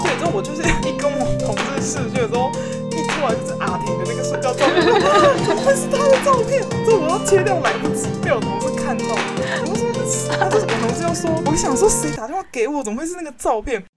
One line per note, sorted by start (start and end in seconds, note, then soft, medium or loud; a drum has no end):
0.00 0.24 G2 loud
0.00 0.78 D3 medium
0.00 0.79 G3 medium
0.00 0.79 A#3 medium
0.00 0.80 F4 medium
0.00 0.81 A#4 medium
0.00 closed hi-hat medium
0.07 0.23 G4 medium
0.07 clap loud
0.07 closed hi-hat medium
0.25 0.56 G1 loud
0.25 0.61 C5 medium
0.25 kick medium
0.25 closed hi-hat medium
0.45 closed hi-hat medium
0.55 0.63 A1 loud
0.63 1.22 C2 loud
0.63 0.80 A#4 medium
0.63 kick loud
0.63 closed hi-hat medium
0.80 2.12 D#3 medium
0.80 2.12 G3 medium
0.80 2.13 C4 medium
0.80 2.14 G4 medium
0.80 0.99 C5 loud
0.80 closed hi-hat medium
0.85 2.14 C5 medium
1.01 1.37 D5 medium
1.01 closed hi-hat medium
1.21 1.51 C3 loud
1.21 closed hi-hat medium
1.39 1.56 C5 medium
1.39 closed hi-hat medium
1.46 1.76 C2 loud
1.46 closed hi-hat medium
1.52 closed hi-hat medium
1.58 1.75 A4 medium
1.58 clap loud
1.58 closed hi-hat medium
1.77 1.96 G2 loud
1.77 1.94 G4 medium
1.77 kick loud
1.77 closed hi-hat medium
1.96 2.15 C2 loud
1.96 2.32 G4 medium
1.96 kick loud
1.96 closed hi-hat medium
2.14 2.34 C2 loud
2.14 2.31 D#3 soft
2.14 2.32 G3 soft
2.14 2.34 C4 soft
2.14 2.34 G4 soft
2.14 2.35 D#5 medium
2.14 kick loud
2.14 closed hi-hat medium
2.32 3.26 D#1 loud
2.32 3.82 D#3 medium
2.32 3.83 G3 medium
2.32 3.83 A#3 medium
2.32 3.84 G4 medium
2.32 2.51 A#4 loud
2.32 kick loud
2.32 closed hi-hat medium
2.37 3.85 A#4 medium
2.53 2.89 C5 medium
2.53 closed hi-hat medium
2.72 closed hi-hat medium
2.91 3.08 A#4 medium
2.91 closed hi-hat medium
2.98 closed hi-hat medium
3.04 closed hi-hat medium
3.10 3.27 G4 medium
3.10 clap loud
3.10 closed hi-hat medium
3.29 3.66 D#1 loud
3.29 3.65 C5 medium
3.29 kick medium
3.29 closed hi-hat medium
3.48 closed hi-hat medium
3.67 4.77 F1 loud
3.67 3.84 A#4 medium
3.67 kick loud
3.67 closed hi-hat medium
3.84 5.15 C3 medium
3.84 5.16 F3 medium
3.84 5.17 A3 medium
3.84 5.17 F4 medium
3.84 4.03 C5 loud
3.84 closed hi-hat medium
3.84 riser medium
3.89 5.18 A4 medium
4.05 4.41 D5 medium
4.05 open hi-hat medium
4.24 closed hi-hat medium
4.34 cross-stick medium
4.43 4.60 C5 medium
4.43 closed hi-hat medium
4.48 closed hi-hat medium
4.53 closed hi-hat medium
4.58 closed hi-hat soft
4.62 4.79 A4 medium
4.62 clap loud
4.62 closed hi-hat medium
4.81 5.00 F1 loud
4.81 4.98 F4 medium
4.81 kick loud
4.81 closed hi-hat medium
5.00 5.19 F1 loud
5.00 5.36 F4 medium
5.00 kick loud
5.00 closed hi-hat medium
5.05 closed hi-hat medium
5.10 closed hi-hat medium
5.15 5.38 C3 soft
5.15 5.38 F3 soft
5.15 closed hi-hat soft
5.19 5.38 D#1 loud
5.19 5.38 A3 soft
5.19 5.38 F4 soft
5.19 5.39 A4 medium
5.19 kick loud
5.19 closed hi-hat medium
5.36 6.07 G1 loud
5.36 6.86 D3 medium
5.36 6.89 D3 medium
5.36 6.86 G3 medium
5.36 8.39 G3 medium
5.36 6.87 A#3 medium
5.36 6.89 A#3 medium
5.36 6.89 F4 medium
5.36 6.88 F4 medium
5.36 5.55 A#4 loud
5.36 kick loud
5.36 closed hi-hat medium
5.36 crash loud
5.41 6.88 A#4 medium
5.57 5.93 C5 medium
5.57 closed hi-hat medium
5.64 closed hi-hat medium
5.70 closed hi-hat medium
5.76 closed hi-hat medium
5.95 6.12 A#4 medium
5.95 closed hi-hat medium
6.00 closed hi-hat medium
6.05 6.32 G2 loud
6.05 closed hi-hat medium
6.10 closed hi-hat medium
6.14 6.31 G4 medium
6.14 clap loud
6.14 closed hi-hat soft
6.24 closed hi-hat medium
6.33 6.64 G1 loud
6.33 6.69 C5 medium
6.33 kick loud
6.33 closed hi-hat medium
6.38 closed hi-hat medium
6.43 closed hi-hat medium
6.48 closed hi-hat soft
6.52 closed hi-hat medium
6.62 6.71 A1 loud
6.62 closed hi-hat medium
6.71 7.30 C2 loud
6.71 6.88 A#4 medium
6.71 kick loud
6.71 closed hi-hat medium
6.88 8.19 D#3 medium
6.88 9.91 D#3 medium
6.88 8.20 G3 medium
6.88 8.41 C4 medium
6.88 8.21 C4 medium
6.88 9.91 G4 medium
6.88 8.21 G4 medium
6.88 7.07 C5 loud
6.88 closed hi-hat medium
6.93 8.22 C5 medium
7.09 7.45 D5 medium
7.09 open hi-hat medium
7.28 7.59 C3 loud
7.28 cross-stick medium
7.28 closed hi-hat medium
7.38 cross-stick medium
7.47 7.64 C5 medium
7.47 closed hi-hat medium
7.57 7.84 C2 loud
7.66 7.83 A4 medium
7.66 clap loud
7.66 closed hi-hat medium
7.85 8.03 G2 loud
7.85 8.02 G4 medium
7.85 kick loud
7.85 closed hi-hat medium
8.04 8.22 C2 loud
8.04 8.40 G4 medium
8.04 kick loud
8.04 closed hi-hat medium
8.14 closed hi-hat medium
8.22 8.41 C2 loud
8.22 8.38 D#3 soft
8.22 8.39 G3 soft
8.22 8.42 C4 soft
8.22 8.42 G4 soft
8.22 8.43 D#5 medium
8.22 kick loud
8.22 closed hi-hat medium
8.39 9.33 D#1 loud
8.39 9.90 D#3 medium
8.39 9.90 G3 medium
8.39 9.92 G3 medium
8.39 9.91 A#3 medium
8.39 9.92 A#3 medium
8.39 9.92 G4 medium
8.39 8.58 A#4 loud
8.39 kick loud
8.39 closed hi-hat medium
8.45 9.92 A#4 medium
8.61 8.97 C5 medium
8.61 closed hi-hat medium
8.67 closed hi-hat medium
8.74 closed hi-hat medium
8.80 closed hi-hat medium
8.99 9.16 A#4 medium
8.99 closed hi-hat medium
9.04 closed hi-hat medium
9.09 closed hi-hat medium
9.14 closed hi-hat medium
9.18 9.35 G4 medium
9.18 clap loud
9.18 closed hi-hat soft
9.28 closed hi-hat medium
9.37 9.73 D#1 loud
9.37 9.73 C5 medium
9.37 kick loud
9.37 closed hi-hat medium
9.42 closed hi-hat medium
9.47 closed hi-hat medium
9.52 closed hi-hat soft
9.56 closed hi-hat medium
9.66 closed hi-hat medium
9.75 10.85 F1 loud
9.75 9.91 A#4 medium
9.75 kick loud
9.75 closed hi-hat medium
9.91 11.23 C3 medium
9.91 11.44 C3 medium
9.91 11.23 F3 medium
9.91 11.44 F3 medium
9.91 11.24 A3 medium
9.91 11.44 A3 medium
9.91 12.16 F4 medium
9.91 11.25 F4 medium
9.91 10.11 C5 loud
9.91 closed hi-hat medium
9.96 11.25 A4 medium
10.13 10.49 D5 medium
10.13 closed hi-hat medium
10.13 open hi-hat medium
10.19 closed hi-hat medium
10.26 closed hi-hat medium
10.32 closed hi-hat medium
10.42 cross-stick medium
10.51 10.67 C5 medium
10.51 closed hi-hat medium
10.70 10.86 A4 medium
10.70 clap loud
10.70 closed hi-hat medium
10.76 closed hi-hat medium
10.83 closed hi-hat medium
10.89 11.07 F1 loud
10.89 11.05 F4 medium
10.89 kick loud
10.89 closed hi-hat medium
10.95 closed hi-hat medium
11.02 closed hi-hat medium
11.08 11.26 F1 loud
11.08 11.44 F4 medium
11.08 kick loud
11.08 closed hi-hat medium
11.26 11.45 D#1 loud
11.26 11.45 C3 soft
11.26 11.46 F3 soft
11.26 11.46 A3 medium
11.26 11.46 F4 soft
11.26 11.47 A4 medium
11.26 kick loud
11.26 closed hi-hat soft
11.37 closed hi-hat medium
11.43 12.14 G1 loud
11.43 12.16 D3 medium
11.43 12.16 G3 medium
11.43 12.16 A#3 medium
11.43 12.16 F4 medium
11.43 11.63 A#4 loud
11.43 kick loud
11.43 closed hi-hat medium
11.48 12.16 A#4 medium
11.65 12.16 A#4 loud
11.65 12.01 C5 medium
11.65 closed hi-hat medium
11.71 closed hi-hat medium
11.78 closed hi-hat soft
11.84 closed hi-hat medium
12.03 12.16 A#4 medium
12.03 closed hi-hat medium
12.08 closed hi-hat medium
12.13 12.16 G2 loud
12.13 closed hi-hat medium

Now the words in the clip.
对，之后我就是 一跟我同事视讯的时候，一出来就是阿婷的那个睡觉照片， 怎么会是他的照片？之后我要切掉来不及，被我同事看到。我就说那是，他就是我同事就说，我想说谁打电话给我，怎么会是那个照片？